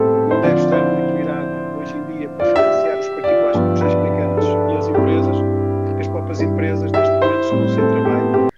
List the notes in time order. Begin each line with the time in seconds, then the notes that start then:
Already playing: A2 G3 B3 C4 E4 G4 A4 C5
0.31 E4 C5
0.43 D3 F3 C4 F4 D5
0.72 E4 C5
2.40 F4 D5
2.56 G4 E5
3.24 F4 D5
3.54 G2 F3 B3
3.81 D4 B4
4.37 D4 A4
4.94 G2 G3 C4 E4 G4
6.39 G2 G3 E4
6.94 G4 E5
7.22 E4 C5
7.51 A2 G3 C4
7.78 C4 A4
8.05 G4
8.09 B3
8.34 G4
8.38 C4